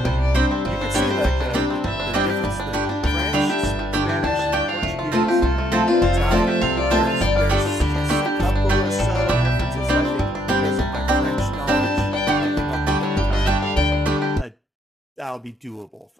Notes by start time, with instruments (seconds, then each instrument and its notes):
Already playing: five-string banjo D4 G4, fiddle C5
0.05 upright bass C2, steel-string acoustic guitar C3, five-string banjo G3
0.20 fiddle D5
0.34 steel-string acoustic guitar G3 C4 D4 G4, five-string banjo G3, mandolin C4 G4 D5 G5, fiddle C5
0.51 five-string banjo C4
0.65 upright bass G1, steel-string acoustic guitar G2, five-string banjo G3, fiddle C5
0.81 five-string banjo D4
0.94 steel-string acoustic guitar G3 C4 D4 G4, five-string banjo G3, mandolin C4 G4 D5 G5, fiddle C#5
1.10 five-string banjo G4, fiddle C5
1.24 upright bass C2, steel-string acoustic guitar C3, five-string banjo G3
1.40 five-string banjo D4
1.53 steel-string acoustic guitar G3 C4 D4 G4, five-string banjo G3, mandolin C4 G4 D5 G5
1.70 five-string banjo C4
1.84 upright bass G1, steel-string acoustic guitar G2, five-string banjo G3, fiddle E5
2.00 five-string banjo D4
2.14 steel-string acoustic guitar G3 C4 D4 G4, five-string banjo G3, mandolin C4 G4 D5 G5, fiddle D#5
2.30 five-string banjo G4, fiddle D5
2.44 upright bass G1, steel-string acoustic guitar G2, five-string banjo G3
2.60 five-string banjo D4
2.73 steel-string acoustic guitar D3 G3 D4 G4, five-string banjo G3, mandolin A3 G4 D5 G5
2.89 five-string banjo D4, steel-string acoustic guitar D4 G4
3.03 upright bass D2, steel-string acoustic guitar D3, five-string banjo G3, fiddle G5
3.20 five-string banjo D4
3.33 steel-string acoustic guitar D3 G3 D4 G4, five-string banjo G3, mandolin A3 G4 D5 G5, fiddle F5
3.49 steel-string acoustic guitar D4 G4, five-string banjo G4, fiddle E5
3.63 upright bass G1, steel-string acoustic guitar G2, five-string banjo D4
3.79 five-string banjo G3
3.93 steel-string acoustic guitar D3 G3 D4 G4, mandolin A3 G4 D5 G5, five-string banjo D4
4.09 five-string banjo G4
4.23 upright bass D2, steel-string acoustic guitar A2, five-string banjo D4, resonator guitar played with a steel bar D5, fiddle A5
4.39 five-string banjo D4
4.52 steel-string acoustic guitar G2, mandolin A3 G4 D5 G5, five-string banjo G4, resonator guitar played with a steel bar D5, fiddle G5
4.69 five-string banjo D4, resonator guitar played with a steel bar A4, fiddle F5
4.83 upright bass F1, steel-string acoustic guitar F2, five-string banjo A3
4.99 five-string banjo F4
5.12 steel-string acoustic guitar F3 A3 C4 F4, five-string banjo A3, mandolin C4 F4 C5 A5
5.28 steel-string acoustic guitar C4 F4, five-string banjo G4
5.41 upright bass C2, steel-string acoustic guitar C3, resonator guitar played with a steel bar C4, five-string banjo F4, fiddle A4
5.58 five-string banjo A3
5.72 steel-string acoustic guitar F3 A3 C4 F4, mandolin C4 F4 C5 A5, five-string banjo G4
5.87 steel-string acoustic guitar C4 F4, resonator guitar played with a steel bar D4, five-string banjo F4, fiddle B4
6.02 upright bass F1, steel-string acoustic guitar F2, five-string banjo C4, resonator guitar played with a steel bar F4, fiddle C5
6.17 five-string banjo A3, resonator guitar played with a steel bar E4, fiddle C#5
6.31 steel-string acoustic guitar F3 A3 C4 F4, mandolin C4 F4 C5 A5, five-string banjo F4, resonator guitar played with a steel bar F4, fiddle D5
6.47 five-string banjo G4, resonator guitar played with a steel bar G4, fiddle E5
6.61 upright bass C2, steel-string acoustic guitar C3, five-string banjo C4, resonator guitar played with a steel bar A4, fiddle F5
6.77 resonator guitar played with a steel bar F4, five-string banjo F4, fiddle D5
6.90 steel-string acoustic guitar F3 A3 C4 F4, mandolin C4 F4 C5 A5, five-string banjo G4, resonator guitar played with a steel bar A4, fiddle E5
7.07 five-string banjo F4, resonator guitar played with a steel bar A4, fiddle F5
7.21 upright bass G1, steel-string acoustic guitar G2, five-string banjo G3, resonator guitar played with a steel bar D5, fiddle G5
7.37 five-string banjo D4, resonator guitar played with a steel bar F4, fiddle D5
7.49 steel-string acoustic guitar D3 G3 D4 G4, five-string banjo G3, mandolin A3 G4 D5 G5, resonator guitar played with a steel bar D4, fiddle A4
7.66 resonator guitar played with a steel bar A3, five-string banjo D4, steel-string acoustic guitar D4 G4, fiddle F4
7.80 upright bass D2, steel-string acoustic guitar D3, five-string banjo G3, resonator guitar played with a steel bar D4, fiddle G4
7.96 five-string banjo D4
8.09 steel-string acoustic guitar D3 G3 D4 G4, five-string banjo G3, mandolin A3 G4 D5 G5
8.25 steel-string acoustic guitar D4 G4, five-string banjo G4
8.40 upright bass G1, steel-string acoustic guitar G2, five-string banjo G3, resonator guitar played with a steel bar D4, fiddle A4
8.55 five-string banjo D4, fiddle D4, muted resonator guitar played with a steel bar stroke
8.69 steel-string acoustic guitar D3 G3 D4 G4, five-string banjo G3, mandolin A3 G4 D5 G5, resonator guitar played with a steel bar D4, fiddle G4
8.86 five-string banjo D4, resonator guitar played with a steel bar D4, fiddle B4
8.99 upright bass A1, steel-string acoustic guitar A2, five-string banjo G3, resonator guitar played with a steel bar D4, fiddle A4
9.15 five-string banjo D4, resonator guitar played with a steel bar F4, fiddle D5
9.29 upright bass B1, steel-string acoustic guitar B2, five-string banjo G3, mandolin A3 G4 D5 G5, resonator guitar played with a steel bar G4, fiddle E5
9.45 five-string banjo G4
9.59 upright bass C2, steel-string acoustic guitar C3, five-string banjo G3
9.75 resonator guitar played with a steel bar G4, fiddle D5
9.89 steel-string acoustic guitar G3 C4 D4 G4, five-string banjo G3, mandolin C4 G4 D5 G5
10.05 five-string banjo C4, steel-string acoustic guitar D4 G4
10.19 upright bass G1, steel-string acoustic guitar G2, five-string banjo G3
10.35 five-string banjo D4
10.48 steel-string acoustic guitar G3 C4 D4 G4, five-string banjo G3, mandolin C4 G4 D5 G5
10.65 five-string banjo G4
10.79 upright bass C2, steel-string acoustic guitar C3, five-string banjo G3
10.95 five-string banjo D4
11.08 steel-string acoustic guitar G3 C4 D4 G4, five-string banjo G3, mandolin C4 G4 D5 G5
11.25 five-string banjo C4
11.38 upright bass G1, steel-string acoustic guitar G2, five-string banjo G3
11.53 five-string banjo D4
11.67 steel-string acoustic guitar G3 C4 D4 G4, five-string banjo G3, mandolin C4 G4 D5 G5, resonator guitar played with a steel bar C5, fiddle A5
11.83 steel-string acoustic guitar D4 G4, five-string banjo G4
11.98 upright bass G1, steel-string acoustic guitar G2, five-string banjo G3
12.13 five-string banjo D4, resonator guitar played with a steel bar D5, fiddle G5
12.27 steel-string acoustic guitar D3 G3 D4 G4, mandolin A3 G4 D5 G5, five-string banjo G4
12.43 five-string banjo D4, steel-string acoustic guitar D4 G4
12.57 upright bass D2, steel-string acoustic guitar D3, five-string banjo G3
12.73 five-string banjo G4
12.87 steel-string acoustic guitar D3 G3 D4 G4, five-string banjo G3, mandolin A3 G4 D5 G5
13.03 five-string banjo D4, resonator guitar played with a steel bar E4, fiddle C#5
13.17 upright bass G1, steel-string acoustic guitar G2, five-string banjo G3, resonator guitar played with a steel bar G4, fiddle D5
13.32 five-string banjo D4, resonator guitar played with a steel bar F4, fiddle D#5
13.46 steel-string acoustic guitar D3 G3 D4 G4, five-string banjo G3, mandolin A3 G4 D5 G5, resonator guitar played with a steel bar G4, fiddle E5
13.62 five-string banjo D4, resonator guitar played with a steel bar A4, fiddle F5
13.76 upright bass D2, steel-string acoustic guitar D3, five-string banjo G3, resonator guitar played with a steel bar D5, fiddle G5
13.92 five-string banjo D4
14.06 steel-string acoustic guitar D3 G3 D4 G4, five-string banjo G3, mandolin A3 G4 D5 G5
14.22 five-string banjo G4
14.36 upright bass F1, steel-string acoustic guitar F2